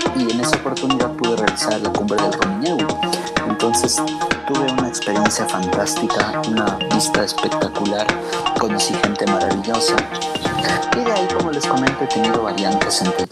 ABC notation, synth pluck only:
X:1
M:4/4
L:1/16
Q:"Swing 16ths" 1/4=127
K:Fm
V:1 name="Synth pluck" clef=bass
F, z2 E, z F, z2 E, z F, z2 E, z F, | z2 E, z F, z2 E, z F, z2 E, z F, z | z E, z F, z2 E, z F, z2 E, z F, z2 | E, z F, z2 E, z F, z2 E, z F, z2 E, |
z F, z2 F, z F, z2 F, z F, z2 F, z | F, z2 F, z F, z2 F, z F, z2 F, z F, | z2 F, z F, z2 F, z F, z2 F, z F, z |]